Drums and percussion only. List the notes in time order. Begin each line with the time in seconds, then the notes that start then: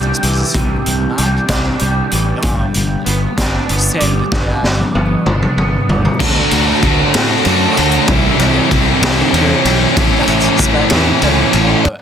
0.23 closed hi-hat
0.54 kick, closed hi-hat
0.86 closed hi-hat
1.18 closed hi-hat
1.48 kick, snare, closed hi-hat
1.79 closed hi-hat
2.11 closed hi-hat
2.42 kick, closed hi-hat
2.74 closed hi-hat
3.06 closed hi-hat
3.37 kick, snare, closed hi-hat
3.69 closed hi-hat
4.00 closed hi-hat
4.32 kick, snare
4.64 snare
4.79 high tom
4.95 high tom
5.26 mid tom
5.42 mid tom
5.58 mid tom
5.89 floor tom
6.05 floor tom
6.20 kick, crash
6.51 ride
6.83 kick, ride
7.14 snare, ride
7.45 ride
7.77 ride
8.08 kick, ride
8.39 ride
8.71 kick, ride
9.03 snare, ride
9.34 ride
9.65 ride
9.97 kick, ride
10.28 ride
10.59 kick, ride
10.90 snare, ride
11.22 ride
11.53 ride
11.85 kick, ride